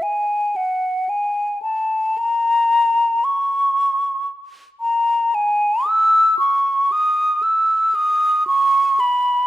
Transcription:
0.02 G#5
0.56 F#5
1.09 G#5
1.62 A5
2.18 A#5
3.24 C#6
4.81 A#5
5.34 G#5
5.87 E6
6.39 C#6
6.92 D#6
7.43 E6
7.95 D#6
8.47 C#6
9.00 B5

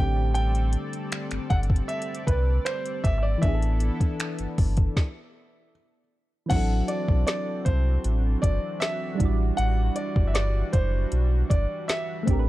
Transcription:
Already playing: A1 D3 G3 A3 C4 A4 D5 G5
0.00 C4 G4
0.34 G5, closed hi-hat
0.55 closed hi-hat
0.73 closed hi-hat
0.93 closed hi-hat
1.12 finger snap, closed hi-hat
1.31 G1, finger snap, closed hi-hat
1.50 G1 F#5, kick, closed hi-hat
1.63 closed hi-hat
1.70 kick
1.76 closed hi-hat
1.88 E5, closed hi-hat
2.02 closed hi-hat
2.15 closed hi-hat
2.27 C2 B4, kick, closed hi-hat
2.65 C5, finger snap, closed hi-hat
2.86 closed hi-hat
3.04 G#1 E5, kick, closed hi-hat
3.18 E5
3.23 D5
3.38 E3 B3 E5
3.43 A1 B3 D4 E4 A4, kick, closed hi-hat
3.48 G#4
3.55 A4
3.62 closed hi-hat
3.80 closed hi-hat
4.01 kick, closed hi-hat
4.20 finger snap, closed hi-hat
4.39 G1, closed hi-hat
4.58 G1, kick, open hi-hat
4.77 kick, closed hi-hat
4.97 kick, snare
6.46 E3 C4 F#5
6.51 A1 E3 F#3 C4 D4 E4 F#4, kick, closed hi-hat, crash
6.56 A4
6.88 D5, closed hi-hat
7.08 B1, kick
7.27 D5, snare, closed hi-hat
7.65 C2 C5, kick, closed hi-hat
8.04 A1, closed hi-hat
8.42 G1 D5, kick, closed hi-hat
8.80 E5, snare, closed hi-hat
9.15 G3 D4
9.20 A1 G3 E4 F#4, kick, closed hi-hat
9.25 D5
9.57 A1 F#5, closed hi-hat
9.96 D5, closed hi-hat
10.16 G1, kick
10.28 E5
10.34 D5, snare, closed hi-hat
10.73 F#1 C5, kick, closed hi-hat
11.12 B1, closed hi-hat
11.50 G1 D5, kick, closed hi-hat
11.88 E5, snare, closed hi-hat
12.23 A3 C4
12.27 A1 D3 C4 D4 G4 B4, kick, closed hi-hat
12.33 A#4
12.39 B4

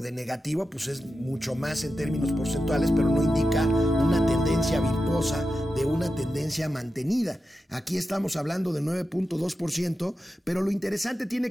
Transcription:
0.44 A1 E2 A3 E5
1.41 E4
2.22 C#4
3.45 A4
4.83 A2

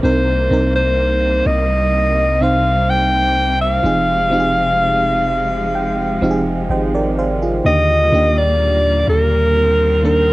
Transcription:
Already playing: A#3
0.02 C2 C3 G3 C4 D#4 A#4 C5
0.50 C2 C3 C4 D#4 A#4
0.75 C5
1.46 C2 D#5
2.40 C3 C4 D#4 C5 F5
2.90 G5
3.61 F5
3.83 F1 F3 G#3 C4 D#4 G#4
4.30 F3 C4 D#4 G4
4.40 G#4
5.27 F5
5.75 G5
6.21 F1 F3 C4 D#4 G4 F5
6.31 G#4
6.69 G#1 C5 D#5 G5
6.94 A#4 D5
7.18 G#4 C5 F5
7.42 F4 G#4
7.64 D#2 A#2 D3 D#3 G3 A#3 G4 D#5
8.12 D#2 D#3 A#3 D4 G4
8.38 D5
9.07 D#2 A#4
9.55 C4
10.02 D#3 A#3 D4 A#4

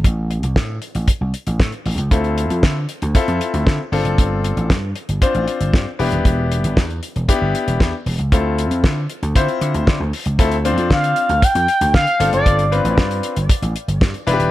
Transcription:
0.04 A1, kick, closed hi-hat
0.31 closed hi-hat
0.43 C2, closed hi-hat
0.56 A2, kick, snare
0.82 closed hi-hat
0.95 A1, closed hi-hat
1.08 kick, closed hi-hat
1.21 C2
1.34 closed hi-hat
1.47 A1, closed hi-hat
1.60 A2, kick, snare
1.72 closed hi-hat
1.86 A1, open hi-hat
1.98 C#2, closed hi-hat
2.11 D2 C4 E4 F4 A4, kick, closed hi-hat
2.24 closed hi-hat
2.38 closed hi-hat
2.50 F2, closed hi-hat
2.63 D3, kick, snare
2.89 closed hi-hat
3.02 D2, closed hi-hat
3.15 C4 E4 F4 A4, kick, closed hi-hat
3.28 F2, closed hi-hat
3.41 closed hi-hat
3.54 D2, closed hi-hat
3.67 D3, kick, snare
3.92 G1 C4 D4 F4 A4, open hi-hat
4.05 F#1, closed hi-hat
4.18 G1, kick, closed hi-hat
4.44 closed hi-hat
4.57 A1, closed hi-hat
4.70 G2, kick, snare
4.96 closed hi-hat
5.09 G1, closed hi-hat
5.22 C4 D4 F4 C5, kick, closed hi-hat
5.35 A1, closed hi-hat
5.48 closed hi-hat
5.60 G1, closed hi-hat
5.74 G2, kick, snare
5.99 E1 B3 D4 E4 G4, open hi-hat
6.12 D#1, closed hi-hat
6.25 E1, kick, closed hi-hat
6.52 closed hi-hat
6.64 G1, closed hi-hat
6.77 E2, kick, snare
6.90 closed hi-hat
7.03 closed hi-hat
7.16 E1, closed hi-hat
7.28 B3 D4 E4 G4, kick, closed hi-hat
7.41 G1
7.55 closed hi-hat
7.67 E1, closed hi-hat
7.80 E2, kick, snare
8.06 E1, open hi-hat
8.19 C#2, closed hi-hat
8.32 D2 C4 E4 F4 A4, kick, closed hi-hat
8.58 closed hi-hat
8.71 F2, closed hi-hat
8.84 D3, kick, snare
9.10 closed hi-hat
9.23 D2, closed hi-hat
9.36 D3 C4 E4 F4 C5, kick, closed hi-hat
9.49 closed hi-hat
9.61 D3, closed hi-hat
9.74 D2, closed hi-hat
9.87 D3, kick, snare
10.00 D2
10.13 open hi-hat
10.26 C#2, closed hi-hat
10.39 D2 C4 E4 F4 A4, kick, closed hi-hat
10.52 closed hi-hat
10.65 C4 D4 F4 C5, closed hi-hat
10.78 F2, closed hi-hat
10.90 D3 F5, kick, snare
11.04 closed hi-hat
11.16 closed hi-hat
11.29 D2, closed hi-hat
11.42 G5, kick, closed hi-hat
11.55 F2, closed hi-hat
11.68 closed hi-hat
11.81 D2, closed hi-hat
11.94 D3 F5, kick, snare
12.07 closed hi-hat
12.19 G1 C4 D4 F4 A4, closed hi-hat
12.33 F#1 D5, closed hi-hat
12.46 G1, kick, closed hi-hat
12.59 closed hi-hat
12.71 C4 D4 F4 B4, closed hi-hat
12.84 A1, closed hi-hat
12.98 G2, kick, snare
13.11 closed hi-hat
13.23 closed hi-hat
13.36 G1, closed hi-hat
13.49 kick, closed hi-hat
13.62 A1, closed hi-hat
13.76 closed hi-hat
13.88 G1, closed hi-hat
14.01 G2, kick, snare
14.14 closed hi-hat
14.27 E1 D4 E4 F4 B4, closed hi-hat
14.33 G4
14.40 D#1, closed hi-hat

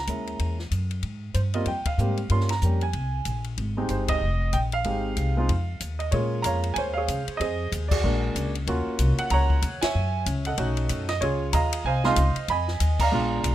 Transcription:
Already playing: A#5
0.07 D#2 G#3 A#3 C#4 E4, kick, hi-hat pedal, ride
0.27 ride
0.39 E2, kick, ride
0.59 snare
0.71 F#2, kick, hi-hat pedal, ride
0.91 ride
1.03 G#2, kick, ride
1.34 G2 C5, kick, hi-hat pedal, ride
1.54 G3 A#3 C4 F4 D#5, ride
1.66 F2 G5, kick, ride
1.85 F5, muted upright bass stroke, kick, ride
1.98 G#2 G3 A#3 C4 G4, hi-hat pedal
2.17 ride
2.30 G2 G3 A#3 C#4 F4 C6, kick, ride
2.40 snare
2.49 A#5, snare, ride
2.62 F2 G3 A#3 C#4 G4, kick, hi-hat pedal
2.81 G#5, ride
2.93 C2, kick, ride
3.25 A#1, kick, hi-hat pedal, ride
3.44 ride
3.57 G#1, kick, ride
3.77 G#3 C4 D#4 G4
3.89 G1 C5, kick, hi-hat pedal, ride
4.08 D#5, kick, ride
4.21 F1
4.53 A#1 G5, kick, hi-hat pedal, ride
4.72 F5, ride
4.84 G#1 G#3 C4 D#4 G4, kick, ride
5.17 C2, kick, hi-hat pedal, ride
5.37 G#3 C4 D#4 F4
5.49 F2, kick, ride
5.80 D#2, kick, hi-hat pedal, ride
5.99 D#5, ride
6.12 A#2 G#3 A#3 C#4 F4 G#4 C#5, kick, ride
6.42 F2 C#5 F5 A#5, kick, hi-hat pedal, ride
6.64 ride
6.74 D#2 C5 C#5 G#5, kick, ride
6.94 C#5 F5
6.98 G#4
7.08 C#2, kick, hi-hat pedal, ride
7.28 muted upright bass stroke, ride
7.37 F2 G#4 D#5, kick, ride
7.41 C5
7.72 D#2, kick, hi-hat pedal, ride
7.88 F#4 G#4 D5, kick, crash
8.04 A#1 G#3 A#3 D4 F#4
8.35 C#2, kick, hi-hat pedal, ride
8.55 ride
8.67 D#2 A#3 C#4 F4 F#4, kick, ride
8.99 C2, kick, hi-hat pedal, ride
9.18 F#5, muted upright bass stroke, ride
9.30 C#2 C#5 F#5 A#5, kick, ride
9.50 kick
9.62 D#2, kick, hi-hat pedal, ride
9.81 C#5 E5 G#5, muted upright bass stroke, snare, ride
9.95 F#2
10.26 C#2, kick, hi-hat pedal, ride
10.45 A4 D#5 F#5, ride
10.57 B1 A3 C#4 D#4 F#4, kick, ride
10.77 ride
10.89 F#2, kick, hi-hat pedal, ride
11.09 D#5, snare, ride
11.21 C#2 F4 G#4 C#5, kick, ride
11.53 D#2 D#5 F5 A#5, kick, hi-hat pedal, ride
11.73 ride
11.84 C2 C5 F5 G#5, kick
12.04 G#3 C4 D#4 F4 D#5 F5 C6, snare
12.16 C#2, kick, hi-hat pedal, ride
12.36 muted upright bass stroke, ride
12.48 F2 D#5 G#5 B5, kick, ride
12.68 snare
12.80 D#2, kick, hi-hat pedal, ride
13.00 D5 F5 A#5, kick, crash
13.12 A#1 G#3 B3 D4 F4
13.44 B1, kick, hi-hat pedal, ride

